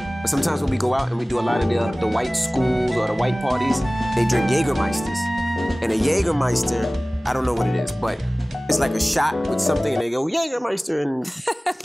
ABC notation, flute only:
X:1
M:4/4
L:1/16
Q:"Swing" 1/4=192
K:Ador
V:1 name="Flute"
g6 z8 z2 | a4 z2 g2 f4 e4 | f4 e4 g4 b3 z | a6 g4 f2 g2 a2 |
^a12 z4 | [K:Bdor] z16 | z16 | z16 |]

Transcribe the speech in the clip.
but sometimes when we go out and we do a lot of the the white schools or the white parties, they drink Jägermeisters, and a Jägermeister, I don't know what it is, but it's like a shot with something, and they go Jägermeister, and